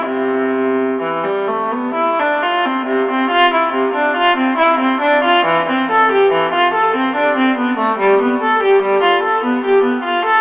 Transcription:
X:1
M:3/4
L:1/16
Q:1/4=71
K:C
V:1 name="Viola"
C,4 E, G, A, B, E D F C | C, C F E C, D F C E C D F | E, C A G E, F A C D C B, A, | G, B, A G G, F A B, G B, F A |]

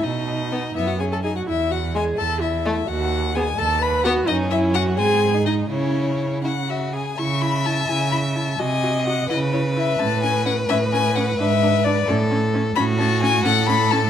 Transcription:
X:1
M:6/8
L:1/16
Q:3/8=86
K:Bmix
V:1 name="Violin"
d6 e f g a g f | e2 f2 g2 a2 e4 | f4 g2 a2 b2 f2 | [K:C#m] d2 e2 f2 g4 d2 |
c6 f2 e2 g2 | c'2 b2 a2 g2 b2 a2 | g4 f2 d2 c2 e2 | a2 g2 f2 e2 g2 f2 |
e4 =d2 z6 | [K:Alyd] b2 a2 g2 f2 b2 a2 |]
V:2 name="Viola"
D6 E F G A G F | E2 F2 G2 A2 E4 | F4 G2 A2 B2 F2 | [K:C#m] D2 E2 F2 G4 D2 |
C6 z6 | E2 E2 E2 E2 E2 E2 | F2 F2 F2 E2 E2 E2 | C2 C2 C2 C2 C2 C2 |
=D2 D2 D2 C2 C2 C2 | [K:Alyd] C2 C2 C2 C2 C2 C2 |]
V:3 name="Violin"
z4 B, z B,2 C2 D2 | z4 G, z4 z A, z | z4 B, z4 z B, z | [K:C#m] C6 ^B,3 D3 |
E6 E2 F2 G2 | e12 | d6 B6- | B12- |
B6 A6 | [K:Alyd] F6 A6 |]
V:4 name="Cello" clef=bass
B,,6 F,,6 | E,,6 E,,6 | D,,6 D,,6 | [K:C#m] F,,6 G,,6 |
C,8- C,2 z2 | C,6 C,6 | ^B,,6 C,6 | A,,6 A,,6 |
G,,6 A,,6 | [K:Alyd] A,,6 A,,6 |]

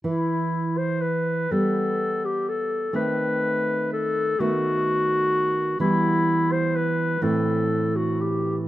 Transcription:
X:1
M:6/8
L:1/16
Q:3/8=42
K:Em
V:1 name="Clarinet"
E3 c B2 A3 G A2 | B4 A2 F6 | E3 c B2 A3 F G2 |]
V:2 name="Nylon-string guitar" clef=bass
E,6 [G,B,]6 | [^D,A,C]6 [D,A,B,]6 | [E,G,B,]6 [A,,E,C]6 |]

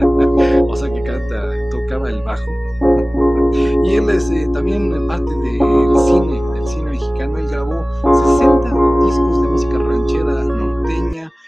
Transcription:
X:1
M:4/4
L:1/8
Q:"Swing 16ths" 1/4=86
K:Bbm
V:1 name="Clean electric guitar"
d B A d A A d B | d B A d A A d B | d B A d A A d B | d B A d A A d B |]
V:2 name="Tine electric piano"
[DFAc'] [DFAc] z6 | [DFAc] [DFAc']6- [DFAc'] | [DFAc'] [DFAc] z4 z [DFAc'] | [DFAc] [DFAc']6- [DFAc'] |]
V:3 name="Sub bass" clef=bass
B,,,8- | B,,,8- | B,,,8 | B,,,8 |]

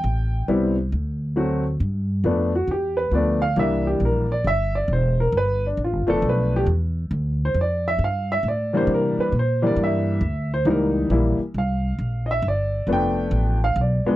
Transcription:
X:1
M:4/4
L:1/8
Q:"Swing" 1/4=135
K:C
V:1 name="Upright piano"
g2 z6 | z3 ^F G B d =f | e G _B d e d c B | B D F A B G z2 |
z c d e f e d c | _B =B c d e3 c | ^A z3 f3 [_e=e] | d2 g3 f d2 |]
V:2 name="Upright piano"
z2 [G,B,CE] z3 [^F,A,C^F] z | z2 [F,A,B,D] z3 [F,A,B,D] z | [E,G,_B,D]3 z4 z | z3 [F,A,B,D]3 z2 |
z6 z [E,G,_B,D]- | [E,G,_B,D]2 z [E,G,B,D]3 z2 | [E,G,^A,_E]2 [=E,G,A,=E] z4 z | z2 [F,A,B,D]3 z2 [F,_A,B,D] |]
V:3 name="Upright bass" clef=bass
A,,,2 C,,2 D,,4 | G,,2 F,,2 E,,2 D,,2 | C,,2 _B,,,2 G,,,2 E,,,2 | G,,,2 (3A,,, G,,, F,,, B,,,2 E,,2 |
D,,2 F,,2 G,,2 A,,2 | C, z _B,,2 G,,2 D,,2 | ^C,,2 ^A,,, z =C,,2 A,,,2 | G,,,2 F,,,2 A,,,2 B,,, z |]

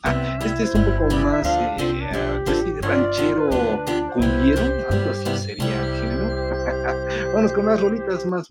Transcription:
X:1
M:4/4
L:1/16
Q:"Swing" 1/4=174
K:C
V:1 name="Clarinet"
e6 c4 c2 d2 e2 | f4 z12 | d6 B2 B4 z2 c2- | c12- c2 z2 |
c16- | c16 |]
V:2 name="Duduk"
C4 E12 | D4 C2 D2 G8 | F8 D8 | E4 G8- G2 z2 |
G16- | G16 |]
V:3 name="Steel-string acoustic guitar"
[C,G,B,EG]2 z2 [C,G,B,EG] z3 [C,G,B,EG]2 z2 [C,G,B,EG] z3 | [D,F,CDA]2 z2 [D,F,CDA] z3 [D,F,CDA]2 z2 [D,F,CDA] z3 | [D,F,B,DG]2 z2 [D,F,B,DG] z3 [D,F,B,DG]2 z2 [D,F,B,DG] z3 | [C,G,B,EG]2 z2 [C,G,B,EG] z3 [C,G,B,EG]2 z2 [C,G,B,EG] z3 |
[C,G,EG]16- | [C,G,EG]16 |]
V:4 name="Upright bass" clef=bass
C,,8 G,,,8 | D,,4 C,,4 B,,,4 A,,,4 | G,,,8 D,,8 | C,,8 G,,8 |
C,,16- | C,,16 |]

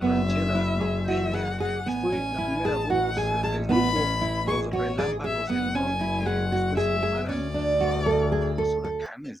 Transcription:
X:1
M:7/8
L:1/8
Q:1/4=115
K:F#m
V:1 name="Violin"
e4 e f f | g3 a f g a | b3 c' c d e | f g2 f2 e2 |
d4- d z2 |]
V:2 name="Nylon-string guitar"
B, C E G F G G | B, C E G F G G | B, C E G F G G | B, C E G F G G |
C D F A G A A |]
V:3 name="Double bass" clef=bass
F,,,6- F,,, | A,,,6- A,,,- | A,,,6- A,,, | F,,,6- F,,, |
D,,6- D,, |]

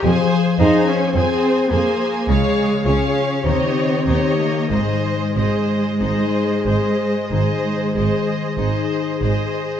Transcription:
X:1
M:4/4
L:1/16
Q:1/4=48
K:Ab
V:1 name="Violin section"
a2 a2 a2 a2 f2 f2 e2 e2 | e2 e2 e2 e2 e2 e2 e2 e2 |]
V:2 name="Violin section"
c2 c2 c2 c2 d2 d2 d2 d2 | c2 c2 c2 c2 c2 c2 c2 c2 |]
V:3 name="Viola section"
A2 A2 A2 A2 A2 A2 G2 G2 | A2 A2 A2 A2 A2 A2 A2 A2 |]
V:4 name="Harp"
F,2 F2 c2 A2 D,2 [Fd]2 E,2 [Ed]2 | A,,2 A,2 E2 c2 E,2 A,2 E2 c2 |]
V:5 name="Cello section"
z2 E D C2 B,2 A,2 D2 C3 B, | A,12 z4 |]
V:6 name="Double bass section" clef=bass
F,,2 F,,2 F,,2 F,,2 D,,2 D,,2 E,,2 E,,2 | A,,,2 A,,,2 A,,,2 A,,,2 A,,,2 A,,,2 A,,,2 A,,,2 |]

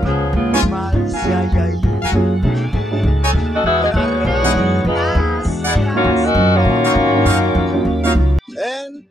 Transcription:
X:1
M:4/4
L:1/8
Q:"Swing" 1/4=199
K:Ebm
V:1 name="Trumpet section"
z3 [Fcda] z3 [GBfa]- | [GBfa]2 z3 [GBfa] z2 | z4 z [^D=A^c^g] z2 | z4 z [=E^G^d^f] z2 |
z4 z [=E^G=d^f] z2 | z4 z [EGdf] z2 | [EGdf] z4 [EGdf] z2 |]
V:2 name="Saxophone section"
[F,CDA]2 [A,CDF]2 z4 | z8 | z6 z [^C^F=A^d] | [=B,^F^G=e] [B,FG^d] [B,FG_d]2 [B,FGd]4 |
[A,EFc]2 [F,CEA]2 z3 [B,F^Fd]- | [B,F^Fd] [DGBe]2 [B,=FGd]4- [B,FGd]- | [B,FGd]6 z2 |]
V:3 name="Grand piano"
z3 [A,CDEF] z2 [A,CDEF] z | [G,B,DFA] z4 z [G,B,DFA] z | [^F,=A,^C^D^G] z2 [F,A,CDG] z4 | z4 z [=E,^G,=B,^D^F]3 |
z6 z [^F,B,DE=f]- | [^F,B,DE=f]2 z4 z [G,B,DEf]- | [G,B,DEf]2 z [G,B,DEF]2 [G,B,DEF] z2 |]
V:4 name="Hollow-body jazz guitar"
[D,A,CF] z [D,A,CF] z [D,A,CF] z [D,A,CF] z | [G,B,FA] z [G,B,FA] z [G,B,FA] z [G,B,FA] z | [=B,,=A,^D^G] z [B,,A,DG] z [B,,A,DG] z [B,,A,DG] z | [=E,^G,^D^F] z [E,G,DF] z [E,G,DF] z [E,G,DF] z |
[F,CEA] z [F,CEA] z [=E,^G,=D^F] z [E,G,DF] z | [E,G,DF] z [E,G,DF] z [E,G,DF] z [E,G,DF] z | [E,G,DF] z [E,G,DF] z [E,G,DF] z [E,G,DF] z |]
V:5 name="Trombone section"
z8 | z8 | z8 | z8 |
z8 | z3 [E,B,D]4- [E,B,D]- | [E,B,D]6 z2 |]
V:6 name="Upright bass" clef=bass
D,,2 E,,2 F,,2 A,, z | G,,2 F,,2 (3A,, G,, F,, G,,2 | =B,,2 ^G,,2 ^C,,2 ^D,,2 | =E,,2 ^D,,2 =B,,,2 ^F,,2 |
F,,2 E,,2 =E,,2 ^G,,2 | E,,2 G,,2 B,,2 A,,2 | G,,2 F,,2 E,,2 D,,2 |]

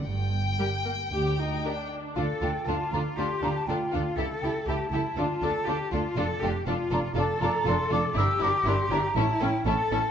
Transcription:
X:1
M:4/4
L:1/16
Q:1/4=120
K:Gm
V:1 name="Flute"
z16 | [K:Dm] f2 g2 a2 b2 c'2 b a g2 f2 | e2 g2 a12 | z2 g2 a2 b2 a2 b2 c'2 d'2 |
e'2 d'2 c'2 b2 a2 g2 a2 a2 |]
V:2 name="Violin section"
g12- g2 z2 | [K:Dm] A2 A2 A2 A2 A2 A2 A2 A2 | A2 A2 A2 A2 A2 A2 A2 A2 | A2 A2 A2 A2 A2 A2 A2 A2 |
B2 B2 B2 B2 A2 A2 A2 A2 |]
V:3 name="Cello section"
G,,4 z4 D,,4 z4 | [K:Dm] A4 F4 G4 F4 | A4 G2 E2 F2 A2 G2 F2 | A2 G2 F4 A8 |
G8 E4 A4 |]
V:4 name="Violin section"
z4 [GB]4 z4 [GB]4 | [K:Dm] F2 F2 F2 F2 F2 F2 F2 F2 | G2 G2 G2 G2 F2 F2 F2 F2 | F2 F2 F2 F2 F2 F2 F2 F2 |
E2 E2 E2 E2 E2 E2 E2 E2 |]
V:5 name="Viola section"
z4 G,2 B,2 G2 E2 D4 | [K:Dm] D2 D2 D2 D2 D2 D2 D2 D2 | E2 E2 E2 E2 D2 D2 D2 D2 | D2 D2 D2 D2 D2 D2 D2 D2 |
D2 D2 D2 D2 ^C2 C2 C2 C2 |]
V:6 name="Double bass section" clef=bass
G,,,4 z4 D,,4 z4 | [K:Dm] D,,2 D,,2 D,,2 D,,2 D,,2 D,,2 D,,2 D,,2 | ^C,,2 C,,2 C,,2 C,,2 D,,2 D,,2 D,,2 D,,2 | F,,,2 F,,,2 F,,,2 F,,,2 F,,,2 F,,,2 F,,,2 F,,,2 |
G,,,2 G,,,2 G,,,2 G,,,2 A,,,2 A,,,2 A,,,2 A,,,2 |]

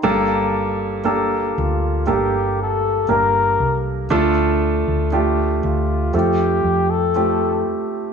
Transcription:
X:1
M:4/4
L:1/16
Q:1/4=59
K:Gm
V:1 name="Flugelhorn"
z6 F2 G2 A2 B3 z | z6 F2 G3 A3 z2 |]
V:2 name="Grand piano"
[B,DGA]4 [B,DGA]4 [B,DGA]4 [B,DGB]4 | [A,DFA]4 [A,DFG]4 [A,CFA]4 [A,CFG]4 |]
V:3 name="Grand piano" clef=bass
G,,6 z8 z2 | D,6 z8 z2 |]
V:4 name="Fingered electric bass" clef=bass
G,,,6 D,,2 G,,,4 G,,,2 C,,2 | D,,3 D,,3 D,,2 F,,2 F,,4 z2 |]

